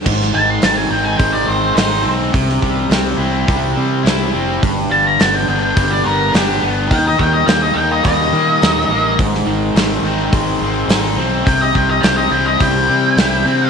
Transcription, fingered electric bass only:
0.07 0.33 G#1 medium
0.35 0.61 G#1 medium
0.63 0.89 G#1 medium
0.90 1.17 G#1 medium
1.20 1.46 G#1 medium
1.48 1.75 G#1 medium
1.76 2.03 G#1 medium
2.05 2.31 B1 medium
2.34 2.61 C2 medium
2.62 2.89 C2 medium
2.90 3.17 C2 medium
3.18 3.45 C2 medium
3.49 3.75 C2 medium
3.77 4.03 C3 medium
4.04 4.31 C2 medium
4.34 4.60 F1 medium
4.63 4.89 G1 loud
4.90 5.17 G1 medium
5.20 5.46 G1 medium
5.49 5.75 G1 medium
5.77 6.03 G1 medium
6.06 6.32 G1 medium
6.34 6.60 G1 medium
6.63 6.89 G1 medium
6.91 7.17 D#2 medium
7.19 7.46 D#2 medium
7.48 7.74 D#2 medium
7.75 8.02 D#2 medium
8.05 8.31 D#2 medium
8.33 8.59 D#3 medium
8.62 8.88 D#2 medium
8.89 9.16 A1 medium
9.19 9.45 G#1 medium
9.45 9.73 G#1 medium
9.74 10.01 G#1 medium
10.02 10.30 G#1 medium
10.33 10.59 G#1 medium
10.60 10.87 G#1 medium
10.88 11.15 G#1 loud
11.16 11.44 B1 medium
11.47 11.73 C2 loud
11.76 12.02 C2 medium
12.04 12.30 C2 medium
12.31 12.58 C2 medium
12.60 12.87 C2 medium
12.89 13.16 C3 medium
13.17 13.44 C2 medium
13.45 13.70 C3 medium

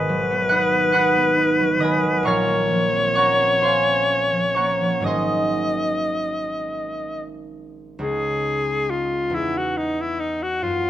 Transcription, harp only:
0.00 2.28 G#1 medium
0.00 2.29 G#2 medium
0.00 1.78 D#3 soft
0.00 0.30 B3 medium
0.00 0.50 D#4 soft
0.00 1.80 D#5 medium
0.00 0.49 F#5 medium
0.00 1.80 G#5 medium
0.00 0.49 B5 medium
0.00 0.50 D#6 loud
0.00 1.92 G#6 loud
0.00 1.08 B6 loud
0.09 1.59 F#3 medium
0.31 0.71 B3 soft
0.49 0.93 D#4 soft
0.49 0.92 F#5 medium
0.49 0.93 B5 medium
0.49 0.92 D#6 medium
0.49 0.91 F#6 medium
0.72 1.14 B3 soft
0.92 1.36 D#4 medium
0.92 2.29 F#5 medium
0.92 1.80 B5 medium
0.92 1.79 D#6 medium
0.92 2.28 F#6 loud
1.16 2.29 B3 medium
1.37 2.29 D#4 soft
1.60 2.02 F#3 soft
1.78 2.29 D#3 soft
1.78 2.29 D#5 medium
1.78 2.29 D#6 medium
1.83 3.63 G#5 medium
1.83 2.29 B5 medium
2.03 2.29 F#3 soft
2.23 5.09 A#1 medium
2.23 5.09 A#2 medium
2.23 3.63 F5 medium
2.23 3.15 A#5 medium
2.23 3.14 C#6 medium
2.23 5.08 F6 loud
2.48 4.56 A#3 soft
2.71 4.31 F3 soft
2.94 3.39 C4 soft
3.14 3.59 C#4 soft
3.14 4.54 C#5 medium
3.14 4.55 F#5 medium
3.14 4.53 C#6 medium
3.18 4.54 A#5 medium
3.40 3.85 C4 soft
3.60 4.07 C#4 soft
3.60 5.10 C5 medium
3.60 5.03 C6 medium
3.65 5.10 F5 medium
3.65 5.04 G#5 medium
3.87 5.10 C4 soft
4.09 5.02 C#4 soft
4.32 4.80 F3 soft
4.55 5.01 A#3 soft
4.55 8.45 C#5 medium
4.55 8.05 F#5 medium
4.55 8.46 A#5 medium
4.55 8.45 C#6 medium
4.81 5.09 F3 soft
5.00 8.05 G#1 soft
5.00 8.02 G#2 soft
5.00 8.03 F#3 soft
5.00 8.92 A#3 soft
5.00 8.93 C#4 soft
5.04 7.99 G#4 soft
5.04 8.95 D#5 medium
5.04 8.95 G#5 medium
5.04 8.05 C6 medium
5.04 8.94 D#6 medium
7.99 9.36 C#2 soft
7.99 9.32 D#4 soft
7.99 9.31 G#4 soft
9.30 10.66 E2 soft
9.30 10.66 D#4 soft
9.35 10.66 G#4 soft
10.62 10.89 F#2 soft

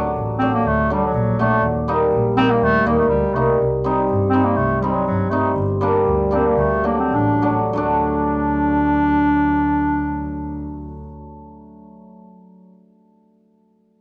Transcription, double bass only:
0.16 0.45 A1 medium
0.65 0.80 D2 medium
1.14 1.43 A#1 loud
1.62 1.77 D#2 medium
2.11 2.41 A#1 loud
2.62 2.77 D#2 medium
2.86 3.08 D#2 medium
3.10 3.32 D2 medium
3.34 3.57 C2 medium
3.59 3.74 C2 medium
4.08 4.38 G2 loud
4.57 4.72 C2 medium
5.06 5.35 G2 medium
5.55 5.70 G1 loud
6.05 6.36 D2 medium
6.57 6.73 D2 loud
7.13 7.50 A1 medium
7.73 11.11 D2 medium

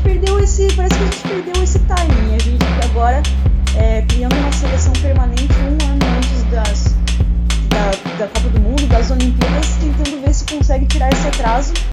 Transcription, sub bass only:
0.00 0.73 C2 medium
0.73 0.98 B1 medium
0.98 1.10 A#1 medium
1.54 1.74 C2 loud
1.75 2.59 C2 medium
2.61 3.23 C2 loud
3.24 3.87 C2 loud
3.88 4.72 A#1 loud
4.73 5.15 D#2 loud
5.16 6.00 A#1 medium
6.01 6.64 A#1 loud
6.65 7.91 A#1 medium
8.35 8.55 A#1 loud
8.56 9.40 A#1 medium
9.41 10.04 A#1 loud
10.69 11.10 A#1 loud
11.12 11.92 F1 loud

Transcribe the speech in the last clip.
perdeu esse, parece que a gente perdeu esse timing, a gente agora é, criando uma seleção permanente um ano antes das da, da Copa do Mundo, das Olimpíadas, tentando ver se consegue tirar esse atraso,